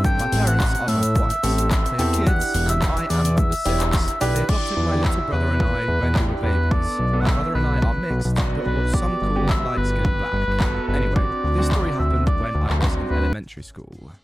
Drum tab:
CC |----------------|----------------|x---------------|----------------|
HH |-xox-xox-xox-xox|-xox-xox-xox-xox|----------------|----------------|
SH |xxxxxxxxxxxxxxxx|xxxxxxxxxxxxxxxx|----------------|----------------|
CP |----x-------x---|----x------xx---|----x-------x---|----x-------x---|
BD |o---o---o---o---|o---o---o---o---|o---o---o---o---|o---o---o---o---|

CC |----------------|----------------|
HH |----------------|----------------|
SH |----------------|----------------|
CP |----x-------x---|----x------xx---|
BD |o---o---o---o---|o---o---o---o---|